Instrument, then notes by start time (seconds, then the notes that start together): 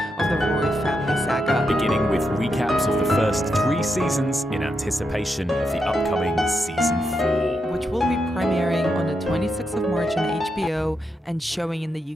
grand piano
0.00 A5 A6
0.20 C#1 C#2 G#5 G#6
0.41 G#3 E4 G#4 F#5 F#6
0.62 C#1 C#2 E5 E6
0.85 G#3 E4 G#4 G#5 G#6
1.08 C#1 C#2 F#5 F#6
1.29 G#3 E4 G#4 E5 E6
1.48 C#1 C#2 F5 F6
1.68 A#3 D#4 G4 D#5 D#6
1.89 C#1 C#2 C#5 C#6
2.11 A#3 D#4 G4
2.31 C#1 C#2
2.51 A#3 D#4 G4
2.69 C1 C2 D#5 D#6
2.89 G#3 D#4 G#4
3.10 G#1 G#2 E5 E6
3.32 G#3 C#4 G#4
3.53 G#1 G#2 D#5 D#6
3.78 G#3 C4 G#4
4.00 C#3 E4 G#4 C#5 C#6
4.50 G#2
5.03 C#2
5.49 C#2 C#5
5.60 D#5
5.70 E5
5.81 F#5
5.94 G#3 E4 G#4 E5
6.05 G#5
6.16 F#5
6.26 G#5
6.38 G#3 E4 G#4 F#5
6.78 D#2 F5
7.13 F5
7.19 C4 F#4 D#5
7.63 C4 F#4
8.01 E2 G#5
8.41 C#4 E4 G#4 E5
8.73 D#5
8.84 F#2 C#4 E4 A4 C#5
9.26 G#2 C5
9.72 G#3 D#4 G#4
9.84 C#5
9.96 D#5
10.07 E5
10.17 G#3 D#4 G#4 F#5
10.29 G#5
10.40 A5
10.62 C#2 G#5